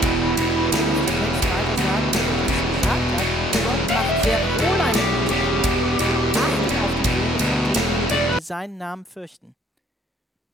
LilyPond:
<<
  \new Staff \with { instrumentName = "Electric slide guitar" } { \time 4/4 \key e \minor \tempo 4 = 86 e'4. r2 r8 | r4. g''16 e''16 d''16 b'16 a'16 a'16 g'8 g'8~ | g'4. r2 d''16 b'16 | }
  \new Staff \with { instrumentName = "Tonewheel organ" } { \time 4/4 \key e \minor <b e' g'>1 | <g b e'>1 | <g b e'>1 | }
  \new Staff \with { instrumentName = "Distorted electric guitar" } { \clef bass \time 4/4 \key e \minor <e, b,>8 <e, b,>8 <e, cis>8 <e, cis>8 <e, b,>8 <e, b,>8 <e, cis>8 <e, cis>8 | <e, b,>8 <e, b,>8 <e, cis>8 <e, cis>8 <e, b,>8 <e, b,>8 <e, cis>8 <e, cis>8 | <e, b,>8 <e, b,>8 <e, cis>8 <e, cis>8 <e, b,>8 <e, b,>8 <e, cis>8 <e, cis>8 | }
  \new Staff \with { instrumentName = "Fingered electric bass" } { \clef bass \time 4/4 \key e \minor e,,8 e,,8 d,8 e,,8 e,,8 d,8 e,,8 e,,8 | e,,4 e,,8 e,,8 e,,8 e,,8 b,,8 e,,8 | e,,8 e,,8 d,8 e,,8 e,,8 d,8 e,,8 e,,8 | }
  \new DrumStaff \with { instrumentName = "Drums" } \drummode { \time 4/4 <bd cymr>8 cymr8 <cymr sn>8 cymr8 <bd cymr>8 cymr8 <cymr sn>8 <bd cymr>8 | <bd cymr>8 cymr8 <cymr sn>8 cymr8 <bd cymr>8 cymr8 <cymr sn>8 cymr8 | <bd cymr>8 cymr8 <cymr sn>8 cymr8 <bd cymr>8 cymr8 <cymr sn>8 cymr8 | }
>>